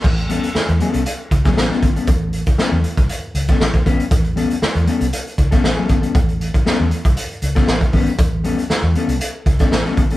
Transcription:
<<
  \new Staff \with { instrumentName = "Clean electric guitar" } { \time 4/4 \key a \mixolydian \tempo 4 = 118 r8 <g b cis' a'>16 r8. <g b cis' a'>8 r8. <g b cis' a'>8 <g b cis' a'>16 r16 <g b cis' a'>16 | r4 <g b cis' a'>16 r4. <g b cis' a'>16 r8 <g b cis' b'>16 r16 | r8 <g b cis' a'>16 r8. <g b cis' a'>16 r4 <g b cis' a'>16 r16 <g b cis' a'>8 <g b cis' a'>16 | r4 <g b cis' a'>16 r4. <g b cis' a'>16 r8 <g b cis' b'>16 r16 |
r8 <g b cis' a'>16 r8. <g b cis' a'>16 r4 <g b cis' a'>16 r16 <g b cis' a'>16 r16 <g b cis' a'>16 | }
  \new Staff \with { instrumentName = "Fingered electric bass" } { \clef bass \time 4/4 \key a \mixolydian a,,8. r8 e,16 r16 c,16 r8 cis,8 a,,16 r16 gis,,16 r16 | a,,8. r8 e,16 r16 c,16 r8 cis,8 a,,16 r16 gis,,16 r16 | a,,8. r8 e,16 r16 c,16 r8 cis,8 a,,16 r16 gis,,16 r16 | a,,8. r8 e,16 r16 c,16 r8 cis,8 a,,16 r16 gis,,16 r16 |
a,,8. r8 e,16 r16 c,16 r8 cis,8 a,,16 r16 gis,,16 r16 | }
  \new DrumStaff \with { instrumentName = "Drums" } \drummode { \time 4/4 <cymc bd>16 hh16 hh16 hh16 sn16 hh16 hh16 hh16 hh8 <hh bd>16 <hh bd sn>16 sn16 sn16 <hh bd>16 hh16 | <hh bd>8 hh16 <hh bd>16 sn8 hh16 <hh bd>16 hh8 hh16 <hh bd sn>16 sn16 <hh bd>16 <hh bd>16 hh16 | <hh bd>16 hh16 hh16 hh16 sn16 hh16 hh16 hh16 hh16 hh16 <hh bd>16 <hh bd sn>16 sn8 <hh bd>16 hh16 | <hh bd>16 hh16 hh16 <hh bd>16 sn8 hh16 <hh bd>16 hh16 hh16 hh16 <hh bd sn>16 sn16 <hh bd>16 <hho bd>16 hh16 |
<hh bd>8 hh16 hh16 sn8 hh16 hh16 hh8 <hh bd>16 <hh bd sn>16 sn16 sn16 <hh bd>16 hh16 | }
>>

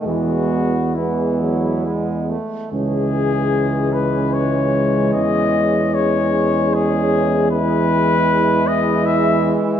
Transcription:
<<
  \new Staff \with { instrumentName = "Cornet" } { \time 3/4 \key e \major \tempo 4 = 75 fis'4 e'4. r8 | \key cis \minor gis'4. b'8 cis''4 | dis''4 cis''4 gis'4 | b'4. dis''8 e''8 r8 | }
  \new Staff \with { instrumentName = "French horn section" } { \time 3/4 \key e \major b4 b4. r8 | \key cis \minor cis'2.~ | cis'2. | e'2. | }
  \new Staff \with { instrumentName = "Euphonium" } { \clef bass \time 3/4 \key e \major gis4 gis4. r8 | \key cis \minor gis2.~ | gis2. | gis2. | }
  \new Staff \with { instrumentName = "Trombone" } { \clef bass \time 3/4 \key e \major e4 e8 fis8 gis8 a8 | \key cis \minor e2.~ | e2. | e2. | }
  \new Staff \with { instrumentName = "Tuba" } { \clef bass \time 3/4 \key e \major e,2~ e,8 r8 | \key cis \minor cis,2. | e,2.~ | e,2~ e,8 r8 | }
>>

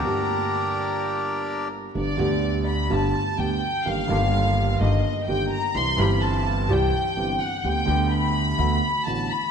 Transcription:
<<
  \new Staff \with { instrumentName = "Violin section" } { \time 4/4 \key g \minor \tempo 4 = 126 bes''2.~ bes''8 r8 | \key g \major d''4. b''8 a''4 g''4 | f''2 ees''4 g''8 bes''8 | c'''8 b''8 a''4 g''4. fis''8 |
g''4 b''2 a''8 b''8 | }
  \new Staff \with { instrumentName = "Bandoneon" } { \time 4/4 \key g \minor <d' g' bes'>2.~ <d' g' bes'>8 r8 | \key g \major r1 | r1 | r1 |
r1 | }
  \new Staff \with { instrumentName = "Grand piano" } { \clef bass \time 4/4 \key g \minor <g,, g, d g bes g'>1 | \key g \major <g,, g, d g b g'>8 <d, d g b g'>4. <g,, g, d g b g'>8 r8 <d, d g b g'>8 r8 | <g,, g, ees g bes g'>8 <g,, g, ees g bes g'>4. <g,, g, ees g bes g'>8 r8 <g,, g, ees g bes g'>8 r8 | <c, c e g c' g'>8 <g,, g, e g c' g'>4. <c, c e g c' g'>8 r8 <g,, g, e g c' g'>8 r8 |
<d, d g b g'>8 <d, d g b g'>4. <d, d a b fis'>8 r8 <a,, a, d a b fis'>8 r8 | }
  \new Staff \with { instrumentName = "Upright bass" } { \clef bass \time 4/4 \key g \minor r1 | \key g \major g,,8 d,4. g,,8 r8 d,8 r8 | g,,8 g,,4. g,,8 r8 g,,8 r8 | c,8 g,,4. c,8 r8 g,,8 r8 |
d,8 d,4. d,8 r8 a,,8 r8 | }
>>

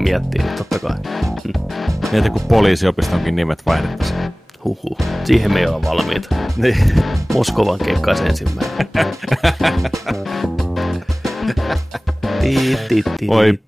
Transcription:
<<
  \new Staff \with { instrumentName = "Overdriven electric guitar" } { \time 4/4 \key f \major \tempo 4 = 91 r8 <f a ees' g'>16 r8. <f a ees' g'>16 r8. <f a ees' g'>16 r16 <f a ees' g'>16 r8 <f a ees' g'>16 | r8 <f a ees' g'>8 r8 <f a ees' g'>8 <f a ees' g'>8 r4 <f a ees' g'>8 | r16 <g c' ees' a'>16 r8 <g c' ees' a'>16 r16 <g c' ees' a'>16 r8. <g c' ees' a'>16 r4 <g c' ees' c''>16 | r16 <g des' f' des''>16 r8 <g des' f' c''>16 r16 <g des' f' c''>16 r8. <g des' f' c''>16 r8. <g des' f' des''>16 r16 |
r16 <a ees' g' c''>16 r8 <a ees' g' c''>16 r16 <a ees' g' c''>16 r8. <a ees' g' c''>16 r4 <a ees' g' d''>16 | }
  \new Staff \with { instrumentName = "Slap bass" } { \clef bass \time 4/4 \key f \major f,,8. r8 g,,16 r16 a,,16 r16 f,,16 r16 g,,16 r16 a,,16 ees,,16 e,,16 | r8 f,,8 r8 f,,8 f,,8 r4 f,,8 | f,,8. r8. a,,16 r8. g,,8 r16 a,,16 r16 d,16 | ees,8. r8. g,16 r8. f,8 r16 g,16 r16 e,16 |
f,8. r8. a,16 r8. g,8 r16 a,16 r16 e,16 | }
  \new DrumStaff \with { instrumentName = "Drums" } \drummode { \time 4/4 <hh bd>16 hh16 <hh bd>16 <hh sn>16 <hh sn>16 hh16 hho16 <hh bd sn>16 hh16 <hh bd>16 hh16 <hh bd sn>16 <hh sn>16 <hh bd>16 <hh sn>16 hh16 | r8 <cymc bd sn>8 r8 <bd sn>8 <bd sn>4 r8 <cymc bd sn>8 | <cymc bd>16 hh16 hh16 <hh bd sn>16 <hh sn>16 hh16 <hh bd>16 <hh bd sn>16 hh16 <hh bd>16 hh16 <hh bd sn>16 <hh sn>16 <hh sn>16 <hho sn>16 hh16 | <hh bd>16 hh16 <hh bd>16 <hh bd sn>16 <hh sn>16 hh16 hh16 <hh sn>16 hh16 <hh bd sn>16 hh16 <hh bd sn>16 <hh sn>16 sn16 hho16 hh16 |
<hh bd>16 hh16 hh16 <hh bd sn>16 <hh sn>8 <hh bd>16 <hh bd sn>16 hh16 <hh bd>16 hh16 <hh bd sn>16 <hh sn>16 sn16 <hho sn>16 hh16 | }
>>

